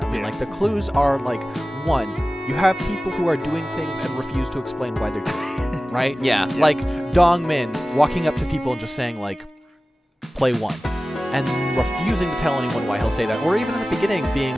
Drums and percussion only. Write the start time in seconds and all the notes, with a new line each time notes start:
0.02 kick, closed hi-hat
0.33 snare, closed hi-hat
0.48 high tom
0.63 closed hi-hat, mid tom
0.79 floor tom
0.94 kick, closed hi-hat
1.25 closed hi-hat
1.56 snare, closed hi-hat
1.87 kick, closed hi-hat
2.18 kick, closed hi-hat
2.49 closed hi-hat
2.80 snare, closed hi-hat
3.11 closed hi-hat
3.42 closed hi-hat
3.73 closed hi-hat
4.03 snare, closed hi-hat
4.34 kick, closed hi-hat
4.65 closed hi-hat
4.96 kick, closed hi-hat
5.27 snare, closed hi-hat
5.57 kick, closed hi-hat
5.89 closed hi-hat
6.20 closed hi-hat
6.50 snare, closed hi-hat
6.82 kick, closed hi-hat
7.13 kick, closed hi-hat
7.44 closed hi-hat
7.75 snare, closed hi-hat
8.06 closed hi-hat
8.37 kick, snare
10.23 snare
10.39 snare
10.54 snare
10.70 snare
10.85 kick, crash, ride
11.16 ride
11.47 snare, ride
11.78 kick, ride
12.09 kick, ride
12.40 ride
12.70 snare, ride
13.01 kick, snare, ride
13.32 ride
13.64 ride
13.93 snare, ride
14.25 kick, ride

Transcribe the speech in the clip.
I mean, Yeah. like the clues are like one, you have people who are doing things and refuse to explain why they're doing them, right? Yeah. Yeah. Like Dong Min walking up to people and just saying like, "Play one." And refusing to tell anyone why he'll say that, or even at the beginning being